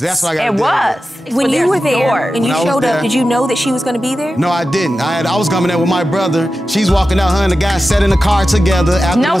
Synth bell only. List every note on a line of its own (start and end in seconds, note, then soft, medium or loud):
0.40 0.78 E6 medium
1.42 1.61 C#6 medium
1.62 1.82 B5 medium
1.82 2.02 C#6 medium
2.23 2.80 D#6 medium
2.84 3.22 B5 medium
3.24 3.43 B5 medium
3.44 3.63 C#6 medium
3.65 4.03 E6 loud
4.67 4.86 C#6 medium
4.86 5.05 B5 medium
5.06 5.26 C#6 medium
5.47 6.04 B5 medium
6.89 7.27 E6 medium
7.90 8.09 C#6 medium
8.11 8.30 B5 medium
8.31 8.50 C#6 medium
8.72 9.29 D#6 medium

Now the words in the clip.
That's what I got It was. when you were there's there doors. and you When I was showed up, there- did you know that she was going to be there? No, I didn't. I had I was coming there with my brother. She's walking out, her and the guy sat in the car together after No, the